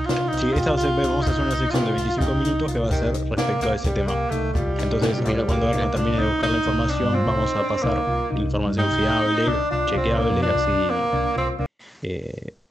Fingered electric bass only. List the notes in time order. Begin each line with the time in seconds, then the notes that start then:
0.09 C3
0.32 C2
0.57 C2
1.02 C2
1.27 C2
1.73 C3
1.96 C2
2.21 C2
2.67 C2
2.91 C2
3.38 C3
3.60 C2
3.84 C2
4.31 C2
4.55 C2
5.02 C3
5.25 C2
5.49 C2
5.96 C2
6.19 C2
6.42 C2
6.66 C2
7.02 G2
7.25 C2
7.84 C2
8.07 C2
8.32 C2
8.66 G2
8.90 C2
9.47 C2
9.72 C2
9.95 C2
10.31 F2
10.54 C2
11.13 C2
11.36 C2
11.59 C2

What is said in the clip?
sí, esta vamos a hacer una sección de 25 minutos que va a ser respecto a ese tema. Entonces, Mira, ahora cuando. Erma termine de buscar la información, vamos a pasar información fiable, chequeable, así eh,